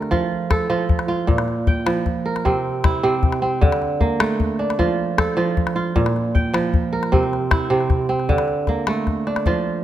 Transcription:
0.00 0.16 D3 medium
0.00 1.33 A3 medium
0.00 0.16 C4 medium
0.00 0.11 F4 medium
0.00 0.55 G4 medium
0.00 0.56 A#4 medium
0.00 calabash click soft
0.11 0.68 F3 medium
0.11 0.69 F4 medium
0.11 calabash thump medium
0.50 1.33 A4 medium
0.50 calabash thump medium
0.50 calabash click medium
0.70 1.33 F3 medium
0.70 1.08 F4 medium
0.89 calabash thump medium
0.99 calabash click soft
1.08 2.60 F4 medium
1.27 2.50 A#2 medium
1.27 calabash thump medium
1.27 calabash click soft
1.38 calabash click soft
1.48 calabash click soft
1.67 2.61 G5 medium
1.67 calabash thump medium
1.86 2.50 F3 medium
1.86 calabash click medium
2.06 calabash thump medium
2.26 3.53 A#4 medium
2.36 calabash click soft
2.45 3.02 C3 medium
2.45 3.03 C4 medium
2.45 calabash thump medium
2.84 4.41 E4 medium
2.84 calabash thump medium
2.84 calabash click medium
3.03 3.67 C3 medium
3.03 3.42 C4 medium
3.23 calabash thump medium
3.32 calabash click soft
3.42 5.22 C4 medium
3.61 4.84 D3 medium
3.61 calabash thump medium
3.61 calabash click soft
3.72 calabash click soft
3.82 calabash click soft
4.01 5.24 A#3 medium
4.01 calabash thump medium
4.20 6.02 A3 medium
4.20 calabash click medium
4.40 calabash thump medium
4.59 6.27 D4 medium
4.70 calabash click medium
4.79 5.36 F3 medium
4.79 5.37 F4 medium
4.79 calabash thump medium
5.18 6.02 A4 medium
5.18 calabash thump medium
5.18 calabash click medium
5.37 6.01 F3 medium
5.37 5.75 F4 medium
5.57 calabash thump medium
5.67 calabash click soft
5.76 7.27 F4 medium
5.96 7.18 A#2 medium
5.96 calabash thump medium
5.96 calabash click soft
6.06 calabash click medium
6.16 calabash click soft
6.35 7.28 G5 medium
6.35 calabash thump medium
6.54 7.18 F3 medium
6.54 calabash click medium
6.74 calabash thump medium
6.93 8.20 A#4 medium
7.03 calabash click soft
7.12 7.69 C3 medium
7.12 7.70 C4 medium
7.12 calabash thump medium
7.23 calabash click soft
7.33 calabash click soft
7.51 9.08 E4 medium
7.51 calabash thump medium
7.51 calabash click medium
7.70 8.34 C3 medium
7.70 8.09 C4 medium
7.80 calabash click soft
7.90 calabash thump medium
7.90 calabash click soft
8.09 9.83 C4 medium
8.20 calabash click soft
8.29 9.51 D3 medium
8.29 calabash thump medium
8.38 calabash click soft
8.48 calabash click soft
8.67 9.83 A#3 medium
8.67 calabash thump medium
8.67 calabash click soft
8.87 9.83 A3 medium
8.87 calabash click medium
9.07 calabash thump medium
9.07 calabash click soft
9.27 9.83 D4 medium
9.27 calabash click soft
9.36 calabash click soft
9.46 9.83 F3 medium
9.46 9.83 F4 medium
9.46 calabash thump medium

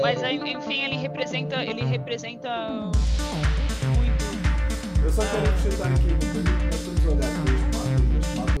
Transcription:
0.00 2.89 F3 medium
0.00 1.93 D4 medium
0.00 2.89 D4 medium
0.00 1.93 A4 medium
0.00 2.89 C5 medium
0.00 1.93 D5 medium
0.00 1.93 F5 medium
0.04 0.11 D3 medium
0.16 0.27 D4 medium
0.41 0.52 D4 loud
0.55 0.65 D4 medium
0.67 0.71 A3 medium
0.92 1.03 D3 medium
1.17 1.32 D4 medium
1.30 1.57 D3 medium
1.55 1.65 D4 medium
1.68 1.72 A3 medium
1.81 1.93 C3 loud
2.56 high tom soft
2.68 mid tom medium
2.81 mid tom medium
2.93 3.04 D3 medium
2.93 8.57 F3 medium
2.93 8.57 D4 medium
2.93 8.57 C5 loud
2.93 kick loud
2.93 closed hi-hat medium
2.93 tambourine soft
2.93 crash loud
2.93 downlifter medium
2.93 shaker medium
3.07 closed hi-hat soft
3.19 3.33 D4 medium
3.19 open hi-hat loud
3.19 tambourine medium
3.19 shaker medium
3.32 3.59 D3 medium
3.32 snare soft
3.32 closed hi-hat medium
3.32 tambourine medium
3.44 kick loud
3.44 snare loud
3.44 clap loud
3.44 closed hi-hat medium
3.44 tambourine soft
3.44 shaker medium
3.57 3.67 D4 medium
3.57 snare soft
3.57 closed hi-hat soft
3.69 3.74 A3 medium
3.69 open hi-hat medium
3.69 tambourine medium
3.69 shaker medium
3.82 3.96 C3 loud
3.82 closed hi-hat medium
3.82 tambourine soft
3.94 3.99 D3 medium
3.94 kick loud
3.94 closed hi-hat medium
3.94 tambourine soft
3.94 shaker medium
4.07 4.14 D3 medium
4.20 4.30 D4 medium
4.20 snare medium
4.20 open hi-hat loud
4.20 tambourine medium
4.20 shaker medium
4.33 closed hi-hat soft
4.33 closed hi-hat medium
4.33 mid tom medium
4.33 tambourine medium
4.45 4.56 D4 loud
4.45 kick loud
4.45 snare loud
4.45 clap loud
4.45 closed hi-hat medium
4.45 tambourine soft
4.45 shaker medium
4.58 4.68 D4 medium
4.58 closed hi-hat soft
4.70 4.74 A3 medium
4.70 open hi-hat medium
4.70 tambourine loud
4.70 shaker medium
4.83 closed hi-hat soft
4.83 closed hi-hat medium
4.83 mid tom medium
4.83 tambourine soft
4.95 5.06 D3 medium
4.95 kick loud
4.95 closed hi-hat medium
4.95 tambourine soft
4.95 shaker medium
5.08 closed hi-hat soft
5.20 5.35 D4 medium
5.20 open hi-hat loud
5.20 tambourine loud
5.20 shaker medium
5.33 5.60 D3 medium
5.33 closed hi-hat medium
5.33 tambourine medium
5.46 kick loud
5.46 snare loud
5.46 clap loud
5.46 closed hi-hat medium
5.46 shaker medium
5.59 5.69 D4 medium
5.59 closed hi-hat soft
5.71 5.75 A3 medium
5.71 open hi-hat loud
5.71 tambourine loud
5.71 shaker medium
5.84 5.98 C3 loud
5.84 closed hi-hat medium
5.84 tambourine medium
5.96 6.00 D3 medium
5.96 kick loud
5.96 closed hi-hat medium
5.96 tambourine soft
5.96 shaker medium
6.09 6.16 D3 medium
6.09 closed hi-hat soft
6.21 6.32 D4 medium
6.21 mid tom medium
6.21 open hi-hat loud
6.21 tambourine loud
6.21 shaker medium
6.34 snare soft
6.34 closed hi-hat medium
6.34 mid tom medium
6.34 tambourine medium
6.46 6.57 D4 loud
6.46 kick loud
6.46 snare loud
6.46 clap loud
6.46 closed hi-hat medium
6.46 tambourine soft
6.46 shaker medium
6.60 6.70 D4 medium
6.60 snare soft
6.60 closed hi-hat soft
6.72 6.76 A3 medium
6.72 open hi-hat loud
6.72 tambourine medium
6.72 shaker medium
6.85 closed hi-hat medium
6.85 tambourine medium
6.97 7.08 D3 medium
6.97 kick loud
6.97 closed hi-hat medium
6.97 tambourine soft
6.97 shaker medium
7.10 closed hi-hat soft
7.22 7.37 D4 medium
7.22 open hi-hat loud
7.22 tambourine medium
7.22 shaker medium
7.35 7.62 D3 medium
7.35 snare soft
7.35 closed hi-hat medium
7.35 tambourine medium
7.47 kick loud
7.47 snare loud
7.47 clap loud
7.47 closed hi-hat medium
7.47 shaker medium
7.60 7.70 D4 medium
7.60 snare soft
7.60 closed hi-hat soft
7.72 7.77 A3 medium
7.72 open hi-hat loud
7.72 tambourine loud
7.72 shaker medium
7.85 7.99 C3 loud
7.85 closed hi-hat medium
7.85 tambourine medium
7.98 8.02 D3 medium
7.98 kick loud
7.98 closed hi-hat medium
7.98 tambourine soft
7.98 shaker medium
8.11 8.17 D3 medium
8.23 8.34 D4 medium
8.23 snare medium
8.23 open hi-hat loud
8.23 tambourine loud
8.23 shaker medium
8.36 closed hi-hat soft
8.36 closed hi-hat medium
8.36 mid tom medium
8.36 tambourine medium
8.48 8.57 D4 loud
8.48 kick loud
8.48 snare loud
8.48 clap loud
8.48 closed hi-hat medium
8.48 tambourine soft
8.48 shaker medium

